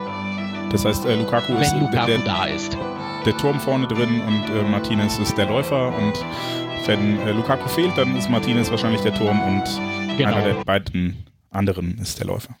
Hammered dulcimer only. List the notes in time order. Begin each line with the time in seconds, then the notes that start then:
Already playing: A3 B3 E4
0.05 D4
0.37 E4
0.52 D4
0.85 C4
1.02 B3
1.36 E4
1.51 F#4
1.99 D4
2.33 E4
2.48 D4
2.72 C4
2.81 B3
2.95 A3
3.24 A3
3.50 A3
3.57 A3
3.65 A3
3.93 D4
4.26 E4
4.41 D4
4.60 C4
4.89 A3
5.23 G3
5.39 C4
5.59 C4
5.86 B3
6.03 C4
6.20 D4
6.35 E4
6.66 E4
6.83 D4
7.17 C4
7.32 B3
7.49 B3
7.65 B3
7.81 D4
8.13 E4
8.29 D4
8.40 D4
8.51 D4
8.62 C4
8.78 B3
9.11 E4
9.26 F#4
9.48 E4
9.76 D4
10.08 E4
10.23 D4
10.48 C4
10.56 B3